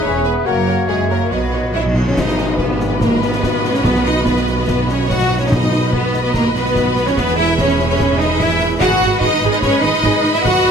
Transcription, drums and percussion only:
2.17 concert bass drum medium
2.17 snare medium
2.17 crash medium
2.17 tam-tam medium
2.28 snare medium
2.38 snare medium
2.59 concert bass drum medium
2.80 snare medium
3.01 concert bass drum medium
3.01 snare medium
3.22 snare medium
3.32 snare medium
3.43 concert bass drum medium
3.43 snare medium
3.65 snare medium
3.74 snare medium
3.85 concert bass drum medium
3.85 snare medium
3.95 snare medium
4.05 snare medium
4.26 concert bass drum medium
4.26 snare medium
4.36 snare soft
4.47 snare medium
4.68 concert bass drum medium
4.68 snare medium
4.89 snare medium
5.10 concert bass drum medium
5.10 snare medium
5.52 concert bass drum medium
5.52 snare medium
5.52 crash soft
5.62 snare medium
5.72 snare medium
5.93 concert bass drum medium
6.14 snare medium
6.34 concert bass drum medium
6.34 snare medium
6.55 snare medium
6.66 snare medium
6.76 concert bass drum medium
6.76 snare medium
6.96 snare medium
7.07 snare medium
7.17 concert bass drum medium
7.17 snare medium
7.28 snare medium
7.38 snare medium
7.58 concert bass drum medium
7.58 snare medium
7.68 snare medium
7.79 snare medium
8.00 concert bass drum medium
8.00 snare medium
8.20 snare medium
8.40 concert bass drum medium
8.40 snare medium
8.81 concert bass drum medium
8.81 snare medium
8.81 crash soft
8.91 snare medium
9.01 snare medium
9.21 concert bass drum medium
9.42 snare medium
9.62 concert bass drum medium
9.62 snare medium
9.83 snare medium
9.94 snare medium
10.03 concert bass drum medium
10.03 snare medium
10.24 snare medium
10.35 snare medium
10.45 concert bass drum medium
10.45 snare medium
10.56 snare medium
10.66 snare medium

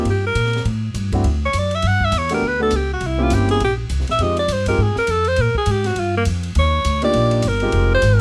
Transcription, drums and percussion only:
0.05 ride medium
0.35 hi-hat pedal medium
0.35 ride medium
0.46 snare soft
0.53 snare soft
0.53 ride soft
0.65 ride medium
0.94 hi-hat pedal soft
0.94 ride medium
1.12 kick medium
1.12 ride soft
1.24 ride medium
1.53 hi-hat pedal medium
1.53 ride medium
1.71 ride soft
1.82 ride medium
2.01 kick soft
2.12 hi-hat pedal medium
2.12 ride medium
2.29 ride medium
2.71 hi-hat pedal medium
2.71 ride medium
3.01 ride medium
3.30 hi-hat pedal medium
3.30 ride medium
3.49 ride soft
3.60 ride medium
3.89 hi-hat pedal medium
3.89 ride medium
4.01 snare soft
4.07 snare soft
4.07 ride soft
4.19 ride medium
4.37 ride soft
4.48 hi-hat pedal medium
4.48 ride medium
4.66 kick soft
4.66 ride medium
4.96 snare soft
5.07 hi-hat pedal medium
5.07 ride medium
5.24 ride soft
5.36 ride medium
5.55 kick soft
5.66 hi-hat pedal medium
5.66 ride medium
5.84 snare soft
5.84 ride soft
5.96 ride medium
6.25 hi-hat pedal medium
6.25 ride medium
6.43 ride soft
6.55 ride medium
6.85 hi-hat pedal medium
6.85 ride medium
7.02 ride soft
7.13 ride medium
7.31 ride soft
7.42 hi-hat pedal medium
7.42 ride medium
7.60 ride soft
7.72 ride medium
8.02 hi-hat pedal medium
8.02 ride medium

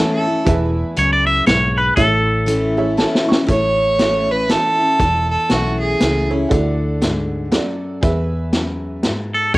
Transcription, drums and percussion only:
0.47 kick loud
0.47 closed hi-hat medium
0.97 closed hi-hat medium
1.47 snare loud
1.47 closed hi-hat medium
1.97 kick loud
1.97 closed hi-hat medium
2.48 closed hi-hat medium
2.98 snare medium
3.15 snare medium
3.32 snare loud
3.49 kick medium
3.49 closed hi-hat medium
3.99 snare medium
3.99 closed hi-hat medium
4.49 snare medium
4.49 closed hi-hat medium
5.00 kick loud
5.00 closed hi-hat medium
5.50 snare medium
5.50 closed hi-hat medium
6.00 snare medium
6.00 closed hi-hat medium
6.51 kick loud
6.51 closed hi-hat medium
7.02 snare medium
7.02 closed hi-hat medium
7.52 snare medium
7.52 closed hi-hat medium
8.03 kick loud
8.03 closed hi-hat medium
8.53 snare medium
8.53 closed hi-hat medium
9.03 snare medium
9.03 closed hi-hat medium
9.54 kick medium
9.54 closed hi-hat medium

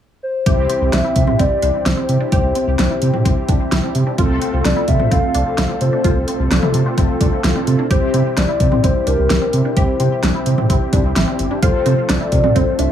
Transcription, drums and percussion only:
0.46 kick loud
0.46 closed hi-hat medium
0.70 closed hi-hat medium
0.93 snare loud
0.93 closed hi-hat medium
1.16 kick medium
1.16 closed hi-hat medium
1.27 mid tom medium
1.39 kick medium
1.39 closed hi-hat medium
1.62 closed hi-hat medium
1.86 snare loud
1.86 closed hi-hat medium
2.09 closed hi-hat medium
2.32 kick loud
2.32 closed hi-hat medium
2.55 closed hi-hat medium
2.79 snare loud
2.79 closed hi-hat medium
3.02 closed hi-hat medium
3.14 mid tom medium
3.25 kick medium
3.25 closed hi-hat medium
3.49 kick medium
3.49 closed hi-hat medium
3.72 snare loud
3.72 closed hi-hat medium
3.95 closed hi-hat medium
4.18 kick loud
4.18 closed hi-hat medium
4.42 closed hi-hat medium
4.65 snare loud
4.65 closed hi-hat medium
4.88 kick medium
4.88 closed hi-hat medium
5.00 mid tom medium
5.11 kick medium
5.11 closed hi-hat medium
5.34 closed hi-hat medium
5.58 snare loud
5.58 closed hi-hat medium
5.81 closed hi-hat medium
6.04 kick loud
6.04 closed hi-hat medium
6.28 closed hi-hat medium
6.51 snare loud
6.51 closed hi-hat medium
6.63 mid tom medium
6.74 closed hi-hat medium
6.98 kick medium
6.98 closed hi-hat medium
7.21 kick medium
7.21 closed hi-hat medium
7.44 snare loud
7.44 closed hi-hat medium
7.67 closed hi-hat medium
7.91 kick loud
7.91 closed hi-hat medium
8.14 closed hi-hat medium
8.37 snare loud
8.37 closed hi-hat medium
8.60 kick medium
8.60 closed hi-hat medium
8.72 mid tom medium
8.84 kick medium
8.84 closed hi-hat medium
9.07 closed hi-hat medium
9.30 snare loud
9.30 closed hi-hat medium
9.53 closed hi-hat medium
9.77 kick loud
9.77 closed hi-hat medium
10.00 closed hi-hat medium
10.23 snare loud
10.23 closed hi-hat medium
10.46 closed hi-hat medium
10.58 mid tom medium
10.70 kick medium
10.70 closed hi-hat medium
10.93 kick medium
10.93 closed hi-hat medium
11.16 snare loud
11.16 closed hi-hat medium
11.39 closed hi-hat medium
11.63 kick loud
11.63 closed hi-hat medium
11.86 closed hi-hat medium
12.09 snare loud
12.09 closed hi-hat medium
12.32 kick medium
12.32 closed hi-hat medium
12.44 mid tom medium
12.56 kick medium
12.56 closed hi-hat medium
12.79 closed hi-hat medium

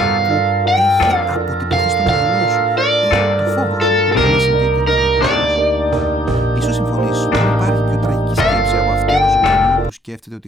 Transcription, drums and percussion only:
0.31 cajon slap soft
0.66 cajon slap soft
1.02 cajon slap medium
1.36 cajon slap soft
1.71 cajon bass medium
1.71 cajon slap soft
2.06 cajon bass medium
2.42 cajon slap soft
2.77 cajon slap soft
3.13 cajon slap loud
3.47 cajon slap soft
3.81 cajon slap soft
4.17 cajon bass medium
4.52 cajon slap soft
4.87 cajon slap soft
5.24 cajon slap medium
5.58 cajon slap soft
5.93 cajon bass medium
6.28 cajon bass medium
6.63 cajon slap soft
6.98 cajon slap soft
7.35 cajon slap medium
7.68 cajon slap soft
8.03 cajon slap soft
8.05 cajon slap soft
8.38 cajon bass loud
8.74 cajon slap soft
9.08 cajon slap soft
9.46 cajon slap medium
9.78 cajon slap soft

